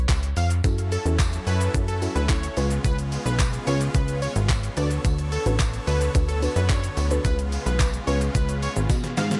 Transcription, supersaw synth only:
0.65 F#3 C#4 E4 A4
2.57 C#3 G#3 B3 F4
4.77 D3 B3 A4 C#5
7.25 C#3 G#3 F4

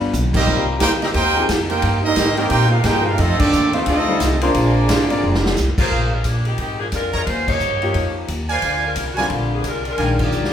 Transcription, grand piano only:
Already playing: G3 B3 D4 F4
0.47 G3 C4 F4 A#4
1.35 F3 A#3 D#4 G#4
2.85 F3 A#3 D#4 G#4
4.08 G3 C4 F4 A4
4.42 C4 F4 A#4 C5
5.10 C4 F4 A#4 D5
7.82 F3 A#3 D#4 G4
9.18 D3 G3 C4 F4
9.99 D#3 G#3 D4 G5

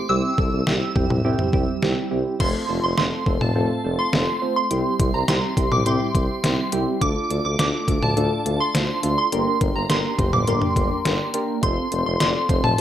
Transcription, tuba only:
0.09 C2
0.38 C2
0.53 C2
0.67 C2
0.96 C2
1.10 C2
1.25 C2
1.53 C2
1.82 C2
2.11 C2
2.40 F1
2.69 F1
2.83 F1
2.98 F1
3.26 F1
3.41 F1
3.56 F1
3.84 F1
4.13 F1
4.71 C2
5.00 C2
5.14 C2
5.28 C2
5.57 C2
5.72 C2
5.86 C2
6.15 C2
6.44 C2
6.73 C2
7.01 D2
7.30 D2
7.45 D2
7.59 D2
7.88 D2
8.02 D2
8.17 D2
8.46 D2
8.75 D2
9.03 D2
9.32 G1
9.61 G1
9.76 G1
9.90 G1
10.19 G1
10.33 G1
10.48 G1
10.76 G1
11.05 G1
11.63 F1
11.92 F1
12.06 F1
12.20 F1
12.49 F1
12.64 F1

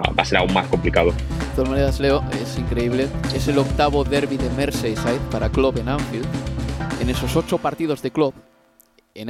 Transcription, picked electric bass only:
0.04 C3
0.39 C3
0.73 E3
0.85 C3
1.08 A#2
1.31 E3
1.42 C3
1.88 C3
2.22 C3
2.57 E3
2.69 C3
2.91 A#2
3.14 E3
3.25 C3
3.71 C3
4.05 C3
4.40 E3
4.51 C3
4.74 A#2
4.97 E3
5.08 C3
5.54 C3
5.89 C3
6.23 E3
6.34 C3
6.57 A#2
6.80 E3
6.91 C3
7.14 C3

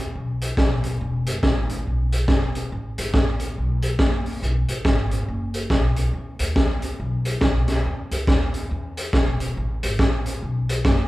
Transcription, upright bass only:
0.15 B1
0.58 B1
1.01 E1
1.27 F#1
1.43 G#1
1.87 B1
2.28 E1
2.72 A1
2.98 G#1
3.14 A1
3.58 B1
4.00 F#1
4.43 B1
4.69 A1
4.85 G#1
5.28 F#1
5.71 B1
6.13 E2
6.40 D#2
6.56 C#2
7.00 B1
7.42 B1
7.86 E2
8.11 C#2
8.28 D#2
8.71 E2
9.14 E1
9.57 A1
9.83 G#1
9.99 A1
10.43 B1
10.85 F#1

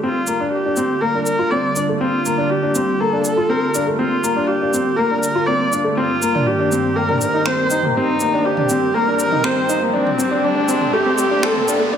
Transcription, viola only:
0.05 F4
0.53 G4
1.01 A#4
1.26 A#4
1.51 D5
2.01 F4
2.50 G4
3.00 A4
3.25 A4
3.50 A#4
3.99 F4
4.47 G4
4.97 A#4
5.21 A#4
5.47 D5
5.97 F4
6.47 G4
6.96 A#4
7.21 A#4
7.46 C5
7.96 D#4
8.45 G4
8.95 A#4
9.20 A#4
9.45 C5
9.94 C4
10.44 D4
10.94 G4
11.19 G4
11.45 A4
11.94 G4

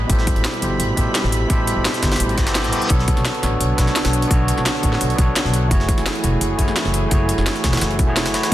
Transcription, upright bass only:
0.10 A1
0.36 A1
0.62 G1
0.80 A1
0.97 A1
1.24 A1
1.50 A1
1.77 A1
2.03 G1
2.20 A1
2.38 G1
2.65 A1
2.90 B1
3.17 B1
3.43 A1
3.61 B1
3.78 B1
4.05 B1
4.31 B1
4.58 B1
4.83 A1
5.01 B1
5.19 B1
5.45 B1
5.71 F#1
5.98 F#1
6.24 E1
6.41 F#1
6.59 F#1
6.85 F#1
7.11 F#1
7.38 F#1
7.64 E1
7.81 F#1
7.99 E1
8.26 F#1

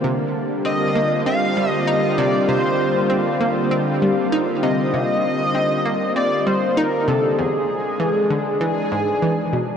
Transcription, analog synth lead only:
0.66 D#5
1.27 F5
1.71 D#5
1.88 D#5
2.18 D5
2.49 C5
4.63 D#5
6.16 D5
6.47 C5
6.77 A#4
7.08 A4
7.38 G#4

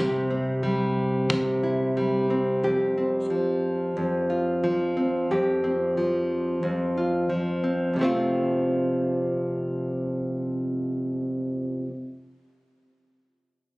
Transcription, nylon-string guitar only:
Already playing: C3 G3 C4 E4 G4
0.30 C4
0.63 G3
1.30 C3
1.63 E4
1.97 G3
2.30 C4
2.64 F2 G4
2.98 C4
3.30 F3
3.97 F2
4.30 F4
4.64 F3
4.97 C4
5.31 F2 G4
5.64 C4
5.97 F3
6.63 F2
6.98 F4
7.30 F3
7.64 C4
7.93 F2 C3
7.99 F3 A3 C4
8.04 F4

